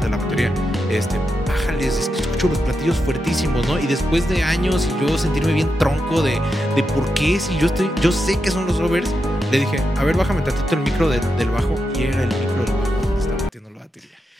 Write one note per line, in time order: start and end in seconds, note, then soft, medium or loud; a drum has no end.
0.00 0.18 F#1 loud
0.00 1.44 C#3 medium
0.00 1.44 F#3 medium
0.00 0.15 F#3 medium
0.00 1.42 G#3 medium
0.00 1.43 F#4 medium
0.00 0.76 G#4 loud
0.00 kick loud
0.00 closed hi-hat soft
0.20 0.28 G#3 medium
0.20 closed hi-hat soft
0.38 0.54 F#1 medium
0.38 0.51 C#4 medium
0.38 closed hi-hat medium
0.56 0.72 F#1 medium
0.56 0.64 F#4 medium
0.56 closed hi-hat medium
0.74 1.06 F#2 medium
0.74 0.82 F#3 medium
0.74 1.12 B4 loud
0.74 snare loud
0.74 closed hi-hat medium
0.92 1.10 G#3 medium
0.92 closed hi-hat soft
1.10 1.43 F#1 loud
1.10 1.27 C#4 medium
1.10 4.00 A#4 loud
1.10 closed hi-hat medium
1.28 1.41 F#4 medium
1.28 closed hi-hat medium
1.46 1.79 D#1 medium
1.46 10.10 D#3 medium
1.46 4.33 G3 medium
1.46 1.59 G3 medium
1.46 4.33 A#3 medium
1.46 4.33 G4 medium
1.46 kick loud
1.46 closed hi-hat soft
1.65 1.78 A#3 medium
1.65 closed hi-hat soft
1.83 1.99 D#1 medium
1.83 1.90 D#4 medium
1.83 closed hi-hat medium
2.01 2.14 G4 medium
2.01 closed hi-hat medium
2.19 2.51 D#1 medium
2.19 2.32 G3 medium
2.19 snare loud
2.19 closed hi-hat medium
2.37 2.45 A#3 medium
2.37 closed hi-hat soft
2.55 2.71 D#1 medium
2.55 2.68 D#4 medium
2.55 kick loud
2.55 closed hi-hat medium
2.73 2.81 G4 medium
2.73 closed hi-hat soft
2.91 3.07 D#1 loud
2.91 2.99 G3 medium
2.91 kick loud
2.91 closed hi-hat soft
3.09 3.26 A#3 medium
3.09 closed hi-hat soft
3.27 3.43 D#2 medium
3.27 3.44 D#4 medium
3.27 snare medium
3.27 closed hi-hat medium
3.45 3.61 D#1 medium
3.45 3.58 G4 medium
3.45 closed hi-hat soft
3.63 3.80 D#1 medium
3.63 3.76 G3 medium
3.63 snare loud
3.63 closed hi-hat medium
3.81 3.94 A#3 medium
3.81 closed hi-hat soft
3.99 4.32 D#1 medium
3.99 4.07 D#4 medium
3.99 closed hi-hat medium
4.18 4.31 G4 medium
4.18 closed hi-hat soft
4.35 4.68 G#1 loud
4.35 12.99 G#3 medium
4.35 4.49 G#3 medium
4.35 10.10 B3 medium
4.35 10.10 G#4 medium
4.35 kick loud
4.35 closed hi-hat soft
4.54 4.67 B3 medium
4.54 closed hi-hat soft
4.65 4.73 G#4 medium
4.72 4.88 G#1 medium
4.72 4.80 D#4 medium
4.72 5.10 F#4 medium
4.72 closed hi-hat medium
4.90 5.03 G#4 medium
4.90 closed hi-hat soft
5.08 5.40 G#1 medium
5.08 5.21 G#3 medium
5.08 5.82 G#4 loud
5.08 snare loud
5.08 closed hi-hat soft
5.26 5.34 B3 medium
5.26 closed hi-hat soft
5.44 5.60 G#1 medium
5.44 5.57 D#4 medium
5.44 closed hi-hat medium
5.62 5.70 G#4 medium
5.62 kick loud
5.62 closed hi-hat soft
5.80 5.96 G#1 loud
5.80 5.88 G#3 loud
5.80 6.11 B4 loud
5.80 kick loud
5.80 closed hi-hat soft
5.98 6.16 B3 medium
5.98 closed hi-hat soft
6.09 6.18 D#5 medium
6.16 6.33 G#1 medium
6.16 6.34 D#4 medium
6.16 6.90 C#5 loud
6.16 closed hi-hat medium
6.34 6.51 G#1 medium
6.34 6.47 G#4 medium
6.34 closed hi-hat soft
6.52 6.85 G#2 medium
6.52 6.66 G#3 medium
6.52 snare loud
6.52 closed hi-hat soft
6.71 6.84 B3 medium
6.71 closed hi-hat soft
6.89 7.21 G#1 loud
6.89 6.97 D#4 medium
6.89 7.24 B4 loud
6.89 closed hi-hat medium
7.07 7.20 G#4 medium
7.07 closed hi-hat soft
7.25 7.57 G#1 loud
7.25 7.38 G#3 medium
7.25 8.35 B4 loud
7.25 kick loud
7.25 closed hi-hat soft
7.43 7.51 B3 medium
7.43 closed hi-hat soft
7.61 7.77 G#1 medium
7.61 7.74 D#4 medium
7.61 closed hi-hat medium
7.79 7.87 G#4 medium
7.79 closed hi-hat soft
7.97 8.29 G#1 medium
7.97 8.05 G#3 loud
7.97 snare loud
7.97 closed hi-hat soft
8.15 8.32 B3 medium
8.15 closed hi-hat soft
8.33 8.49 G#1 medium
8.33 8.50 D#4 medium
8.33 9.42 G#4 medium
8.33 kick loud
8.33 closed hi-hat medium
8.51 8.64 G#4 medium
8.51 closed hi-hat soft
8.69 8.86 G#1 medium
8.69 8.82 G#3 medium
8.69 kick loud
8.69 closed hi-hat soft
8.87 9.00 B3 medium
8.87 closed hi-hat soft
9.05 9.22 G#1 medium
9.05 9.13 D#4 medium
9.05 snare medium
9.05 closed hi-hat medium
9.23 9.40 G#1 medium
9.23 9.37 G#4 medium
9.23 closed hi-hat soft
9.41 9.74 G#2 medium
9.41 9.55 G#3 medium
9.41 snare loud
9.41 closed hi-hat soft
9.60 9.67 B3 medium
9.60 closed hi-hat soft
9.78 10.10 G#1 loud
9.78 9.91 D#4 medium
9.78 closed hi-hat medium
9.96 10.04 G#4 medium
9.96 closed hi-hat soft
10.14 10.46 F#1 loud
10.14 13.00 C#3 medium
10.14 10.22 F#3 loud
10.14 13.00 F#5 medium
10.14 kick loud
10.14 closed hi-hat soft
10.32 10.49 G#3 medium
10.32 closed hi-hat soft
10.50 10.66 F#1 medium
10.50 10.67 C#4 medium
10.50 closed hi-hat medium
10.68 10.81 F#4 medium
10.68 closed hi-hat medium
10.86 11.19 F#1 medium
10.86 10.99 F#3 medium
10.86 11.60 F#4 loud
10.86 snare loud
10.86 closed hi-hat medium
11.04 11.17 G#3 medium
11.04 closed hi-hat soft
11.22 11.39 F#1 medium
11.22 11.30 C#4 medium
11.22 closed hi-hat medium
11.40 11.53 F#4 medium
11.40 kick loud
11.40 closed hi-hat soft
11.58 11.75 F#1 loud
11.58 11.71 F#3 medium
11.58 12.30 G#4 loud
11.58 kick loud
11.58 closed hi-hat soft
11.77 11.84 G#3 medium
11.77 closed hi-hat soft
11.95 12.11 F#1 medium
11.95 12.08 C#4 medium
11.95 closed hi-hat medium
12.13 12.29 F#1 medium
12.13 12.21 F#4 medium
12.13 closed hi-hat soft
12.31 12.63 F#2 medium
12.31 12.39 F#3 loud
12.31 12.68 G#4 loud
12.31 snare loud
12.31 closed hi-hat medium
12.49 12.66 G#3 medium
12.49 closed hi-hat soft
12.67 12.99 F#1 loud
12.67 12.84 C#4 medium
12.67 13.49 G4 loud
12.67 closed hi-hat medium
12.85 12.98 F#4 medium
12.85 closed hi-hat soft
13.03 13.35 D#1 loud
13.03 13.49 D#3 medium
13.03 13.49 G3 medium
13.03 13.16 G3 medium
13.03 13.49 A#3 medium
13.03 13.49 G4 medium
13.03 kick loud
13.03 closed hi-hat soft
13.21 13.34 A#3 medium
13.21 closed hi-hat soft
13.39 13.49 D#1 medium
13.39 13.47 D#4 medium
13.39 closed hi-hat medium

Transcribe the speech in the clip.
De la batería. Este, bájales, es que escucho los platillos fuertísimos, ¿no? Y después de años y yo sentirme bien tronco de, de por qué, si yo estoy, yo sé que son los overs, le dije, a ver, bájame tantito el micro del, del bajo, y era el micro del bajo donde estaba metiendo la batería.